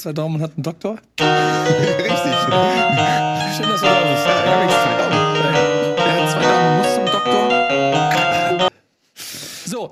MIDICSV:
0, 0, Header, 1, 2, 480
1, 0, Start_track
1, 0, Key_signature, -6, "minor"
1, 0, Tempo, 910470
1, 625, Time_signature, 3, 2, 24, 8
1, 1574, Tempo, 860832
1, 3974, Tempo, 884956
1, 4729, End_track
2, 0, Start_track
2, 0, Title_t, "Harpsichord"
2, 0, Program_c, 0, 6
2, 632, Note_on_c, 0, 51, 61
2, 638, Note_on_c, 0, 70, 70
2, 642, Note_on_c, 0, 66, 62
2, 645, Note_on_c, 0, 63, 63
2, 838, Note_off_c, 0, 70, 0
2, 859, Note_off_c, 0, 66, 0
2, 861, Note_off_c, 0, 63, 0
2, 874, Note_on_c, 0, 71, 67
2, 975, Note_off_c, 0, 51, 0
2, 987, Note_on_c, 0, 73, 69
2, 990, Note_off_c, 0, 71, 0
2, 1101, Note_on_c, 0, 53, 52
2, 1188, Note_off_c, 0, 73, 0
2, 1226, Note_on_c, 0, 75, 74
2, 1272, Note_off_c, 0, 53, 0
2, 1326, Note_on_c, 0, 54, 62
2, 1424, Note_off_c, 0, 75, 0
2, 1461, Note_on_c, 0, 77, 79
2, 1500, Note_off_c, 0, 54, 0
2, 1567, Note_on_c, 0, 51, 61
2, 1574, Note_on_c, 0, 78, 94
2, 1576, Note_off_c, 0, 77, 0
2, 1808, Note_on_c, 0, 80, 99
2, 1819, Note_off_c, 0, 78, 0
2, 1920, Note_off_c, 0, 51, 0
2, 1934, Note_off_c, 0, 80, 0
2, 1935, Note_on_c, 0, 75, 73
2, 2046, Note_on_c, 0, 50, 65
2, 2052, Note_on_c, 0, 77, 91
2, 2058, Note_off_c, 0, 75, 0
2, 2060, Note_on_c, 0, 70, 71
2, 2062, Note_on_c, 0, 74, 73
2, 2226, Note_off_c, 0, 50, 0
2, 2282, Note_on_c, 0, 53, 66
2, 2286, Note_off_c, 0, 70, 0
2, 2287, Note_off_c, 0, 74, 0
2, 2295, Note_on_c, 0, 74, 88
2, 2299, Note_off_c, 0, 77, 0
2, 2398, Note_on_c, 0, 54, 64
2, 2408, Note_off_c, 0, 53, 0
2, 2522, Note_on_c, 0, 53, 64
2, 2526, Note_off_c, 0, 54, 0
2, 2530, Note_on_c, 0, 70, 87
2, 2538, Note_on_c, 0, 62, 67
2, 2540, Note_on_c, 0, 65, 70
2, 2542, Note_off_c, 0, 74, 0
2, 2704, Note_off_c, 0, 53, 0
2, 2741, Note_off_c, 0, 70, 0
2, 2760, Note_on_c, 0, 51, 71
2, 2765, Note_off_c, 0, 62, 0
2, 2767, Note_off_c, 0, 65, 0
2, 2769, Note_on_c, 0, 68, 89
2, 2893, Note_on_c, 0, 70, 88
2, 2898, Note_off_c, 0, 68, 0
2, 2942, Note_off_c, 0, 51, 0
2, 2994, Note_on_c, 0, 50, 69
2, 3006, Note_on_c, 0, 71, 93
2, 3019, Note_off_c, 0, 70, 0
2, 3177, Note_off_c, 0, 50, 0
2, 3241, Note_on_c, 0, 53, 74
2, 3254, Note_off_c, 0, 71, 0
2, 3254, Note_on_c, 0, 70, 86
2, 3357, Note_on_c, 0, 51, 65
2, 3364, Note_off_c, 0, 53, 0
2, 3460, Note_off_c, 0, 70, 0
2, 3481, Note_on_c, 0, 47, 74
2, 3482, Note_off_c, 0, 51, 0
2, 3492, Note_on_c, 0, 71, 91
2, 3495, Note_on_c, 0, 66, 69
2, 3500, Note_on_c, 0, 63, 70
2, 3718, Note_off_c, 0, 66, 0
2, 3721, Note_off_c, 0, 63, 0
2, 3724, Note_on_c, 0, 73, 88
2, 3734, Note_off_c, 0, 71, 0
2, 3830, Note_off_c, 0, 47, 0
2, 3849, Note_off_c, 0, 73, 0
2, 3850, Note_on_c, 0, 75, 87
2, 3956, Note_on_c, 0, 47, 62
2, 4054, Note_off_c, 0, 75, 0
2, 4089, Note_on_c, 0, 77, 92
2, 4132, Note_off_c, 0, 47, 0
2, 4195, Note_on_c, 0, 49, 59
2, 4292, Note_off_c, 0, 77, 0
2, 4316, Note_off_c, 0, 49, 0
2, 4319, Note_on_c, 0, 51, 58
2, 4332, Note_on_c, 0, 78, 78
2, 4438, Note_off_c, 0, 51, 0
2, 4440, Note_on_c, 0, 53, 57
2, 4451, Note_on_c, 0, 77, 88
2, 4452, Note_off_c, 0, 78, 0
2, 4620, Note_off_c, 0, 53, 0
2, 4658, Note_off_c, 0, 77, 0
2, 4681, Note_on_c, 0, 54, 58
2, 4690, Note_on_c, 0, 75, 80
2, 4729, Note_off_c, 0, 54, 0
2, 4729, Note_off_c, 0, 75, 0
2, 4729, End_track
0, 0, End_of_file